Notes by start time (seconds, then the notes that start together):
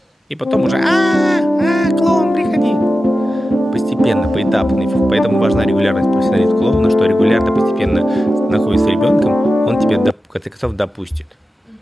0.44 C4
0.54 G3 C4 E4
0.66 G3 C4 E4
0.90 G3 C4 E4
1.13 G3 C4 D4 E4
1.61 G3 C4 E4
1.84 G3 C4 D4
2.08 G3 C4 E4 F4
2.44 A3 C4 F4
2.56 A3 C4 D4
2.80 A3 C4 F4
3.04 A3 C4 F4
3.12 C4
3.19 C4
3.26 C4
3.34 C4
3.41 C4
3.49 A3 C4 D4
3.56 C4
3.75 A3 C4 F4
3.98 A3 C4 D4
4.07 C4
4.15 C4
4.22 C4
4.29 C4
4.35 G3 C4 E4
4.43 G3 C4
4.47 C4 E4
4.52 C4
4.60 C4
4.68 G3 C4 E4
4.74 C4
4.83 C4
4.90 C4
4.95 G3 C4 E4
5.17 D4
5.24 D4
5.30 G3 C4 D4 G4
5.39 G3 C4 D4
5.43 E4
5.47 D4
5.55 D4
5.62 G3 D4
5.66 C4 D4 E4
5.87 C4
6.02 G3 C4 E4
6.25 A3 C4 F4
6.35 A3 C4 F4
6.60 A3 C4 F4
6.84 A3 C4 F4
7.19 A3 C4 F4
7.31 A3 C4 F4
7.55 A3 C4 G4
7.79 C4
7.86 C4
7.91 A3 C4 D4
8.01 C4
8.08 C4
8.15 A3 C4 D4 F#4
8.24 A3 C4 D4
8.28 C4 F#4
8.39 C4
8.47 A3 C4 D4
8.52 C4 F#4
8.73 A3 D4 E4
8.99 D4
9.09 A3 D4 E4
9.21 A3 C4 D4 F#4
9.45 A3 D4 F#4
9.70 C4
9.80 A3 D4 E4
9.93 B3
10.04 B3 D4 G4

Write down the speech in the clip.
И потом уже, а, а, клоун, приходи постепенно, поэтапный. Поэтому важна регулярность профессионализма клоуна, что регулярно, постепенно находится с ребенком, он тебя, в конце концов, допустит.